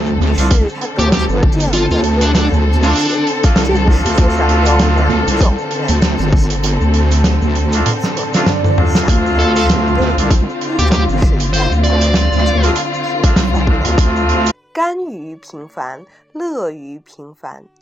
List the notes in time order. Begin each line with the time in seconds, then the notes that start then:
Already playing: D2 D3 C4 A4
0.06 shaker
0.20 D2, snare
0.38 C2 A3 C4 D4 F4, closed hi-hat, shaker
0.50 kick, closed hi-hat, shaker
0.68 shaker
0.81 closed hi-hat
0.99 D2 G4, closed hi-hat, shaker
1.12 G4, snare, closed hi-hat, shaker
1.29 G1, shaker
1.43 kick
1.60 closed hi-hat, shaker
1.73 F4, closed hi-hat, shaker
1.91 D2 F4, shaker
2.04 closed hi-hat
2.21 D4, closed hi-hat, shaker
2.35 D4, snare, closed hi-hat, shaker
2.52 D2, shaker
2.83 A3 C4 D4 F4, closed hi-hat, shaker
2.87 closed hi-hat
2.89 closed hi-hat
2.93 closed hi-hat
2.96 closed hi-hat, shaker
3.01 closed hi-hat
3.05 closed hi-hat
3.09 closed hi-hat
3.14 shaker
3.27 closed hi-hat
3.43 A3 C4 D4 F4, kick, closed hi-hat, shaker
3.56 C2, snare, closed hi-hat, shaker
3.75 shaker
3.87 A3 C4 D4 F4, kick
4.05 D2, closed hi-hat, shaker
4.18 D2, kick, closed hi-hat, shaker
4.36 shaker
4.49 closed hi-hat
4.66 closed hi-hat, shaker
4.79 snare, closed hi-hat, shaker
4.97 shaker
5.09 D2, snare
5.28 C2 A3 C4 D4 F4, closed hi-hat, shaker
5.39 kick, closed hi-hat, shaker
5.58 shaker
5.71 closed hi-hat
5.88 D2, closed hi-hat, shaker
6.02 snare, closed hi-hat, shaker
6.19 G1, shaker
6.33 kick
6.50 closed hi-hat, shaker
6.63 closed hi-hat, shaker
6.81 D2, shaker
6.94 closed hi-hat
7.11 closed hi-hat, shaker
7.24 snare, closed hi-hat, shaker
7.42 D2, shaker
7.55 closed hi-hat
7.72 A3 C4 D4 F4, closed hi-hat, shaker
7.86 closed hi-hat, high tom, swell, shaker
8.03 snare, shaker
8.17 closed hi-hat
8.33 A3 C4 D4 F4, snare, closed hi-hat, shaker
8.46 snare, closed hi-hat, mid tom, shaker
8.64 mid tom, shaker
8.77 A3 C4 D4 F4, mid tom
8.95 snare, closed hi-hat, shaker
9.08 D2 F4, kick, closed hi-hat, shaker
9.26 shaker
9.39 A4, closed hi-hat
9.56 A4, closed hi-hat, shaker
9.69 snare, closed hi-hat, shaker
9.87 shaker
10.00 D2, snare
10.18 C2 A3 C4 D4 F4, closed hi-hat, shaker
10.31 kick, closed hi-hat, shaker
10.49 shaker
10.61 closed hi-hat
10.79 D2 G4, closed hi-hat, shaker
10.92 G4, snare, closed hi-hat, shaker
11.09 G1, shaker
11.22 kick
11.40 closed hi-hat, shaker
11.53 C5, closed hi-hat, shaker
11.71 D2, shaker
11.83 D5, closed hi-hat
12.01 closed hi-hat, shaker
12.14 snare, closed hi-hat, shaker
12.32 D2, shaker
12.38 snare
12.62 A3 C4 D4 F4, closed hi-hat, shaker
12.76 closed hi-hat, shaker
12.94 shaker
13.24 A3 C4 D4 F4, kick, closed hi-hat, shaker
13.36 C2, snare, closed hi-hat, shaker
13.55 shaker
13.67 A3 C4 D4 F4, kick
13.85 D2, closed hi-hat, shaker
13.98 D2, kick, closed hi-hat, shaker
14.16 shaker
14.29 closed hi-hat
14.46 closed hi-hat, shaker